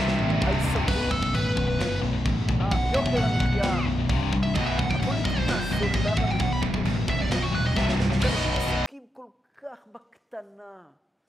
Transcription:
Already playing: C2 G2 C3 E5
0.08 snare
0.19 A1, high tom
0.30 high tom
0.41 C1 C2 G2 C3, kick, mid tom
0.53 mid tom
0.63 C1 C2 G2 C3, floor tom
0.76 floor tom
0.86 B0 B1 F#2 B2 B4, kick, crash
1.09 B0 B1 F#2 A4, kick
1.22 B1 F#2, kick
1.33 A1 B1 F#2 B4, crash
1.56 B0 B1 F#2, kick
1.66 B1 F#2
1.79 F#1 B1 F#2 B2, snare, crash
2.01 B0 B1 F#2
2.13 B1 F#2
2.25 A1 B1 F#2, kick, crash
2.49 B1 F#2, kick
2.60 B1 F#2
2.71 B0 B1 F#2 B2 F#5, kick, crash
2.94 B0 B1 F#2 E5, kick
3.06 B1 F#2, kick
3.16 A1 B1 F#2 F#5, crash
3.40 B0 B1 F#2, kick
3.52 B1 F#2
3.61 B0 B1 F#2 B2, snare, crash
3.86 B0 B1 F#2
3.99 B1 F#2
4.09 C1 C2 G2 C3, kick, crash
4.33 C1 C2 G2, kick
4.43 C2 G2 E5
4.55 B0 B1 F#2 B2 D#5, kick, crash
4.66 E5
4.79 B0 B1 F#2 F#5, kick
4.90 B1 F#2 G5, kick
5.00 A1 B1 F#2 F#5, crash
5.12 E5
5.25 B0 B1 F#2 D#5, kick
5.36 B1 F#2 C5
5.47 F#1 B1 F#2 B2 B4, snare, crash
5.60 C5
5.70 B0 B1 F#2 D#5
5.82 B1 F#2 E5
5.94 A1 B1 F#2 D#5, kick, crash
6.07 E5
6.17 B1 F#2 F#5, kick
6.28 B1 F#2 G5
6.40 B0 B1 F#2 B2 F#5, kick, crash
6.53 B5
6.62 B0 B1 F#2, kick
6.74 B1 F#2, kick
6.85 A1 B1 F#2, crash
7.08 B0 B1 F#2 E5, kick
7.19 B1 F#2 D5
7.30 B0 B1 F#2 B2 D#5, snare, crash
7.42 F#4
7.52 D#1 B1 F#2 B4
7.65 B1 F#2 D#5
7.76 C1 C2 G2 C3 E5, kick, snare
7.89 snare
7.99 C1 C2 G2, snare
8.10 C2 G2, snare
8.20 B0 B1 F#2 B2 D#5, kick, crash, china
8.45 B0
8.56 kick
8.66 B0 B1 F#2 B2, china

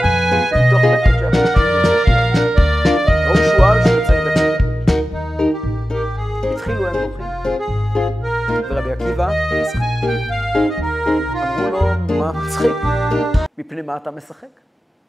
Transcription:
Already playing: B4
0.03 F2 G#5
0.31 B3 F4 G#4
0.52 B2 D#5
0.83 B3 F4 G#4
1.02 A#1 A#4 F5, kick
1.31 D4 F4 A#4 F#5, snare, hi-hat pedal
1.44 snare
1.54 F2 D5, kick, snare
1.84 D4 F4 A#4, snare, hi-hat pedal
2.04 A#1 F5, kick
2.32 F#5, snare, hi-hat pedal
2.36 D4 F4 A#4
2.56 D2 D5, kick
2.85 D4 F4 A#4, snare, hi-hat pedal
3.06 D#2 A#4 D#5, kick
3.35 D#4 F#4 A#4, snare, hi-hat pedal
3.46 snare
3.58 A#1, kick
3.83 D#4 F#4 A#4 F5, snare, hi-hat pedal
4.08 D#2 D#5, kick
4.36 D#4 F#4 A#4, snare, hi-hat pedal
4.60 A#1, kick
4.88 D2 D#4 F#4 A#4, snare, hi-hat pedal
5.12 D#2 D#4
5.39 D#4 G4 A#4
5.53 G4
5.63 A1
5.90 D#4 G4 A#4
6.15 G#1 G#4
6.43 C4 D#4 G#4
6.55 A#4
6.66 G1 C5
6.93 C4 D#4 G#4
7.16 F1 F4
7.44 C4 F4 G#4
7.59 G#4
7.68 G#1
7.95 C4 F4 G#4
8.19 A#1 A#4
8.48 A#3 D#4 F4
8.62 C5
8.71 A#1
8.76 D5
8.99 A#3 D4 F4
9.04 A#4
9.23 D#2
9.27 D#5
9.50 A#3 D#4 G4
9.67 G5
9.74 A#1
9.80 G#5
10.02 A#3 D#4 G4
10.07 G5
10.26 G#1 F5
10.55 C4 D#4 G#4
10.69 D#5
10.78 D#2
10.82 A#4
11.06 C4 D#4 G#4
11.29 A#1
11.33 F4
11.58 A#3 D4 F4
11.72 G#4
11.80 F2 A#4
12.09 A#3 D4 F4 G#4
12.32 D#2 G4
12.59 A#3 D#4 G4
12.83 A#1 D4
13.11 A#3 D#4 G4
13.34 D#2 D#4 F#4, kick, crash

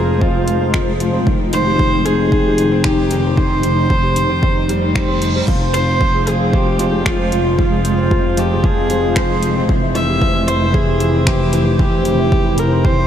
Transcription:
Already playing: F1 F3 G#3 C4 F4 G#4 C5
0.08 G#4
0.21 F3 F4, kick
0.35 C4
0.48 F3, closed hi-hat
0.61 F4
0.74 F3, finger snap, kick
0.87 G#4
1.00 F3, closed hi-hat
1.13 C4
1.27 F1 D#3 D#4 C5, kick
1.40 D#4
1.53 D#3 C5, closed hi-hat
1.66 G4
1.79 D#3, kick
1.93 C4
2.05 D#3 G#4, closed hi-hat
2.19 D#4
2.32 D#3, kick
2.45 G4
2.58 D#3, closed hi-hat
2.72 C4
2.84 D#3 G4, finger snap, kick
2.98 D#4
3.11 D#3, closed hi-hat
3.24 G4
3.37 D#3 C5, kick
3.50 C4
3.63 D#3, closed hi-hat
3.77 D#4
3.90 D#3, kick
4.03 G4
4.16 D#3, closed hi-hat
4.29 C4
4.43 D#3, kick, reverse cymbal
4.56 D#4
4.69 G3, closed hi-hat
4.82 D#3
4.95 C4, finger snap, kick
5.08 C4
5.22 D#4, closed hi-hat
5.35 G3
5.48 F1 F3 G#3 F4, kick, crash
5.61 C4
5.73 F3 C5, closed hi-hat
5.87 F4
6.00 F3, kick
6.13 G#4
6.27 F3 G#4, closed hi-hat
6.40 C4
6.53 F3 G4, kick
6.66 F4
6.79 F3, closed hi-hat
6.92 G#4
7.05 F3 F4, finger snap, kick
7.19 C4
7.32 F3, closed hi-hat
7.45 F4
7.58 F3 F4, kick
7.71 G#4
7.85 F3, closed hi-hat
7.98 C4
8.11 F3, kick
8.24 F4
8.37 F3 G4, closed hi-hat
8.50 G#4
8.63 F3 G#4, kick
8.76 C4
8.90 F3, closed hi-hat
9.03 F4
9.16 F3 C5, finger snap, kick
9.30 G#4
9.43 F3, closed hi-hat
9.56 C4
9.69 F1 E3 E4, kick
9.82 E4
9.95 E3 E5, closed hi-hat
10.08 G4
10.22 E3, kick
10.35 C4
10.48 E3 C5, closed hi-hat
10.61 E4
10.74 E3 G#4, kick
10.87 G4
11.00 E3, closed hi-hat
11.14 C4
11.27 E3 G4, finger snap, kick
11.40 E4
11.53 E3, closed hi-hat
11.67 G4
11.79 E3 G4, kick
11.93 C4
12.05 E3, closed hi-hat
12.20 E4
12.32 E3, kick
12.45 G4
12.58 E3 A#4, closed hi-hat
12.72 C4
12.85 E3 C5, kick
12.98 E4

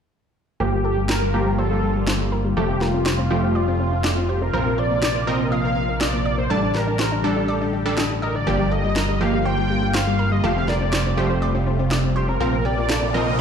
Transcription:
0.60 G1 D3 F3 G3 A#3 F4 G4
0.73 G3
0.84 A4
0.97 G3
1.09 A#4, snare
1.22 G3
1.34 F3 G3 A#3 G4
1.46 G3
1.58 A4 C5
1.71 G3
1.83 G3
1.96 G3
2.07 C5, snare
2.20 G3
2.32 A#4
2.45 G3
2.57 F1 C3 F3 A3 F4 G4 A4
2.69 C4
2.81 F4 A#4, snare
2.94 C4
3.06 C5, snare
3.18 C4
3.31 F3 A3 C4 G4
3.43 C4
3.55 D5
3.68 C4
3.80 C4
3.92 C4
4.04 D5, snare
4.17 C4
4.29 G4 C5
4.41 C4 A#4
4.53 A#1 F3 A#3 C4 A#4
4.66 A#3
4.78 C5 D5
4.91 A#3
5.02 D5, snare
5.15 A#3
5.27 F3 A#3 C4 A#4 D#5
5.40 A#3
5.52 D#5 F5
5.64 A#3
5.76 A#3
5.89 A#3
6.01 D5 D#5, snare
6.13 A#3
6.25 D5
6.38 A#3 C5
6.50 A1 D3 G3 D4 G4 A4 D5 A5
6.62 D4
6.74 A#4, snare
6.87 D4
6.99 C5, snare
7.12 D4
7.24 G3 D4 A4
7.36 D4
7.48 D5
7.61 D4
7.73 D4
7.86 G3 D4 A4
7.97 D#5, snare
8.10 D4
8.22 A#4 D#5
8.35 D4 D5
8.47 G1 F3 A#3 F4 G4
8.59 G3
8.72 A4 D#5
8.84 G3
8.96 A#4, snare
9.09 G3
9.21 F3 G3 A#3 G4 F5
9.33 G3
9.45 C5 G5
9.58 G3
9.70 G3
9.82 G3
9.94 C5 F5, snare
10.07 G3
10.19 A#4
10.32 G3 D#5
10.44 F1 C3 F3 G3 A3 G4 A4 F5
10.56 C4
10.68 A#4 D5, snare
10.81 C4
10.93 C5, snare
11.06 C4
11.17 F3 A3 C4 G4 C5
11.30 C4
11.42 D5
11.55 C4
11.67 C4
11.79 C4
11.91 D5, snare
12.04 C4
12.16 G4 C5
12.28 C4 A#4
12.40 A#1 F3 A#3 C4 F4 A#4, riser
12.53 A#3
12.65 G4 D5
12.78 A#3
12.89 A4, snare
13.02 A#3
13.14 F3 A#3 C4 A#4 D#5
13.27 A#3

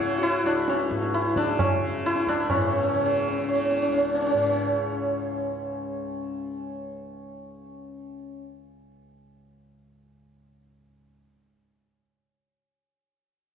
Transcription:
Already playing: C#2 G#2 C#3 C#4 E4 F#4 G#4 B4 C#5
0.10 tabla te
0.18 F#4
0.22 E4, tabla tin
0.43 C#2 D4
0.68 C#4, tabla te
0.79 tabla te
0.89 G#2, tabla ke
1.03 tabla te
1.14 E4, tabla te
1.25 tabla te
1.35 C#3 D4, tabla ke
1.47 tabla te
1.59 C#4, tabla na, tabla ge
1.80 C#3, tabla ge
2.05 E4, tabla te
2.16 tabla te
2.27 C#2 D4, tabla ke
2.39 tabla te
2.50 G#2 C#4, tabla na, tabla ge
2.57 C#4
2.62 C#4
2.67 C#4
2.72 C#4
2.78 C#4
2.83 C#4
2.89 C#4
2.95 C#3 C#4
3.01 C#4
3.06 C#4
3.11 C#4
3.17 C#4
3.21 C#4
3.28 C#4
3.32 C#4
3.38 C#3 C#4
3.44 C#4
3.48 C#4
3.55 C#4
3.59 C#4
3.65 C#4
3.71 C#4
3.77 C#4
3.82 C#4
3.87 C#2 C#4
3.92 C#4
3.99 C#4
4.04 C#4
4.09 C#4
4.14 C#4
4.21 C#4
4.26 C#4
4.31 G#2 C#4
4.37 C#4
4.43 C#4
4.50 C#4
4.54 C#4

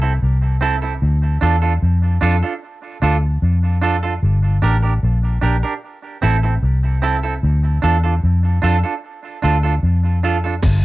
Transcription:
Already playing: C2
0.02 C4 E4 A4
0.23 C2
0.61 C4 E4 A4
0.82 C4 E4 A4
1.02 D2
1.41 E2 D4 F4 A4
1.62 D4 F4 A4
1.82 F2
2.21 F2 D4 F4 A4
2.42 D4 F4 A4
3.02 D2 D4 F4 A4
3.42 F2
3.81 D4 F4 A4
4.03 D4 F4 A4
4.23 G1
4.62 A1 D4 G4 A#4
4.83 D4 G4 A#4
5.03 A#1
5.42 A#1 D4 G4 A#4
5.63 D4 G4 A#4
6.22 A1 C4 E4 A4
6.43 C4 E4 A4
6.63 C2
7.02 C4 E4 A4
7.23 C4 E4 A4
7.43 D2
7.82 E2 D4 F4 A4
8.04 D4 F4 A4
8.23 F2
8.62 F2 D4 F4 A4
8.84 D4 F4 A4
9.42 D2 D4 F4 A4
9.63 D4 F4 A4
9.83 F2
10.23 D4 F4 A4
10.44 D4 F4 A4
10.62 G1, kick, closed hi-hat, crash, high bongo

